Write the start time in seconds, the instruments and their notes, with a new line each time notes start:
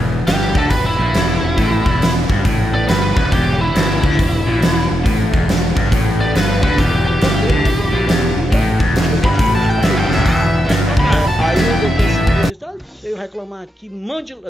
Already playing: fingered electric bass E1, overdriven electric guitar E2
0.27 fingered electric bass G1, overdriven electric guitar G2, lead electric guitar E3 G4, snare, open hi-hat
0.54 fingered electric bass D2, overdriven electric guitar D3, lead electric guitar F#3 A4, kick
0.70 fingered electric bass E1, overdriven electric guitar E2, lead electric guitar G3 B4, kick, open hi-hat
0.86 lead electric guitar B2 E4
0.98 fingered electric bass A#1, overdriven electric guitar A#2
1.14 fingered electric bass E1, overdriven electric guitar E2, snare, open hi-hat
1.42 fingered electric bass E1, overdriven electric guitar E2
1.57 fingered electric bass A1, overdriven electric guitar A2, kick, open hi-hat
1.86 fingered electric bass E1, overdriven electric guitar E2, kick
2.02 snare, open hi-hat
2.29 fingered electric bass G1, overdriven electric guitar G2, kick
2.44 fingered electric bass A1, overdriven electric guitar A2, kick, open hi-hat
2.74 lead electric guitar B3 D5
2.86 fingered electric bass G1, overdriven electric guitar G2, lead electric guitar G3 B4, snare, open hi-hat
3.15 fingered electric bass E1, overdriven electric guitar E2, lead electric guitar G3 B4, kick
3.31 fingered electric bass E1, overdriven electric guitar E2, lead electric guitar E3 G4, kick, open hi-hat
3.61 lead electric guitar B2 E4
3.74 fingered electric bass G1, overdriven electric guitar G2, snare, open hi-hat
4.03 fingered electric bass D2, overdriven electric guitar D3, kick
4.19 fingered electric bass E1, overdriven electric guitar E2, kick, open hi-hat
4.46 fingered electric bass A#1, overdriven electric guitar A#2
4.60 fingered electric bass E1, overdriven electric guitar E2, snare, open hi-hat
4.88 fingered electric bass E1, overdriven electric guitar E2
5.04 fingered electric bass A1, overdriven electric guitar A2, kick, open hi-hat
5.32 fingered electric bass E1, overdriven electric guitar E2, kick
5.49 snare, open hi-hat
5.75 fingered electric bass G1, overdriven electric guitar G2, kick
5.90 fingered electric bass A1, overdriven electric guitar A2, kick, open hi-hat
6.20 lead electric guitar B3 D5
6.33 fingered electric bass G1, overdriven electric guitar G2, lead electric guitar G3 B4, snare, open hi-hat
6.61 fingered electric bass D2, overdriven electric guitar D3, lead electric guitar G3 B4, kick
6.77 fingered electric bass E1, overdriven electric guitar E2, lead electric guitar E3 G4, kick, open hi-hat
7.07 lead electric guitar E3 G4
7.20 fingered electric bass G1, overdriven electric guitar G2, snare, open hi-hat
7.49 fingered electric bass D2, overdriven electric guitar D3, kick
7.65 fingered electric bass E1, overdriven electric guitar E2, kick, open hi-hat
7.92 fingered electric bass A#1, overdriven electric guitar A#2
8.07 fingered electric bass E1, overdriven electric guitar E2, snare, open hi-hat
8.36 fingered electric bass E1, overdriven electric guitar E2
8.51 fingered electric bass A1, overdriven electric guitar A2, kick, open hi-hat
8.79 fingered electric bass E1, overdriven electric guitar E2, kick
8.96 snare, open hi-hat
9.23 fingered electric bass G1, overdriven electric guitar G2, lead electric guitar G4 B5, kick
9.38 fingered electric bass A1, overdriven electric guitar A2, kick, open hi-hat
9.55 lead electric guitar F#4 A5
9.69 lead electric guitar E4 G5
9.82 fingered electric bass G1, overdriven electric guitar G2, lead electric guitar B3 E5, snare, open hi-hat
9.97 lead electric guitar E4 G5
10.09 fingered electric bass E1, overdriven electric guitar E2, snare
10.13 lead electric guitar C4 E5
10.18 floor tom
10.25 fingered electric bass E1, overdriven electric guitar E2, lead electric guitar B3, kick, open hi-hat
10.29 lead electric guitar E5
10.68 fingered electric bass G1, overdriven electric guitar G2, snare, open hi-hat
10.97 fingered electric bass D2, overdriven electric guitar D3, lead electric guitar G4 B5, kick
11.12 fingered electric bass E1, overdriven electric guitar E2, kick, open hi-hat
11.28 lead electric guitar F#4 A5
11.39 fingered electric bass A#1, overdriven electric guitar A#2, lead electric guitar E4 G5
11.54 fingered electric bass E1, overdriven electric guitar E2, lead electric guitar B3 E5, snare, open hi-hat
11.71 lead electric guitar E4 G5
11.82 fingered electric bass E1, overdriven electric guitar E2, lead electric guitar C4 E5
11.98 fingered electric bass A1, overdriven electric guitar A2, lead electric guitar B3 E5, kick, open hi-hat
12.27 fingered electric bass E1, overdriven electric guitar E2, kick
12.43 snare, open hi-hat